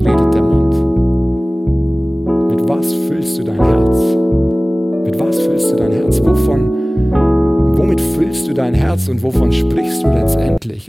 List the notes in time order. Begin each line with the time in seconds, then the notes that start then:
0.05 C#2 F#3 B3 D4 G#4
0.14 E4
0.52 C#2
0.96 B1
1.67 C#2
2.26 F#3 B3 E4 G#4
3.59 B1 F#3 B3 E4 G#4
3.68 A4
4.32 C#2
4.93 F#4 D5
5.19 E4 C#5
5.37 D4 B4
5.64 C#4 A4
5.81 B3 G#4, muted fingered electric bass stroke
6.08 B1 A3 F#4
6.23 C2 A3 D4 D#4 F#4
6.52 A1
6.97 B1
7.12 C#2 F#3 B3 D4 G#4
7.20 E4
7.59 C#2
8.03 B1
8.74 C#2
8.91 F#2
9.33 B1 F#3 B3 E4 G#4
9.78 F#5
10.04 C#2 G#4 E5
10.22 G#1 E4 C#5
10.48 A1 B4